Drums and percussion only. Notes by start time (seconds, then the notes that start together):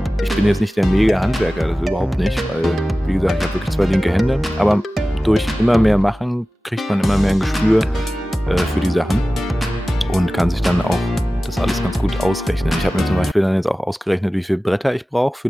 0.06 kick
0.30 snare, clap
0.83 kick
1.22 kick
1.34 snare, clap
1.61 kick
2.12 kick
2.37 snare, clap
2.90 kick
3.29 kick
3.41 snare, clap
3.67 kick
4.19 kick
4.44 snare, clap
4.97 kick
5.36 kick
5.48 snare, clap
5.74 kick
7.04 kick, closed hi-hat, crash
7.29 closed hi-hat
7.43 kick
7.55 snare, clap, closed hi-hat
7.81 kick, closed hi-hat
8.07 closed hi-hat
8.33 kick, closed hi-hat
8.58 snare, clap, closed hi-hat
8.85 closed hi-hat
9.10 kick, closed hi-hat
9.36 closed hi-hat
9.50 kick
9.62 snare, clap, closed hi-hat
9.88 kick, closed hi-hat
10.14 closed hi-hat
10.40 kick, closed hi-hat
10.65 snare, clap, closed hi-hat
10.92 closed hi-hat
11.17 kick, closed hi-hat
11.43 closed hi-hat
11.57 kick
11.69 snare, clap, closed hi-hat
11.95 kick, closed hi-hat
12.21 closed hi-hat
12.47 kick, closed hi-hat
12.72 snare, clap, closed hi-hat
12.99 closed hi-hat
13.24 closed hi-hat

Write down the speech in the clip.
Ich bin jetzt nicht der mega Handwerker, das überhaupt nicht, weil, wie gesagt, ich habe wirklich zwei linke Hände, aber durch immer mehr Machen kriegt man immer mehr ein Gespür äh, für die Sachen und kann sich dann auch das alles ganz gut ausrechnen. Ich habe mir zum Beispiel dann jetzt auch ausgerechnet, wie viele Bretter ich brauche für